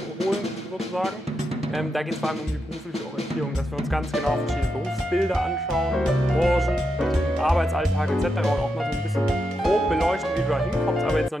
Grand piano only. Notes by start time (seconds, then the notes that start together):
4.14 D5
4.26 A3 C4 D4 F4 D#5
4.50 F5
4.86 F5
5.00 F5
5.35 F#5
5.73 E5
5.91 G3 A#3 E4 F#4 C5
6.08 D5
6.30 F5
6.44 F5
6.68 D#5
6.99 A#3 C#4 D#4 F#4 B4
7.15 C#5
7.39 D#5
7.51 E5
8.07 B3 D4 F#4 G#4
8.36 C5
8.43 C#5
8.80 F5
9.15 A#3 C#4 F4 G#4
9.30 F5
9.59 G5
9.63 A3 C#4 D#4 G#4 G#5
10.00 F5
10.23 C#5
10.59 D5
10.72 A3 C4 D4 F4
10.96 F5
11.09 C5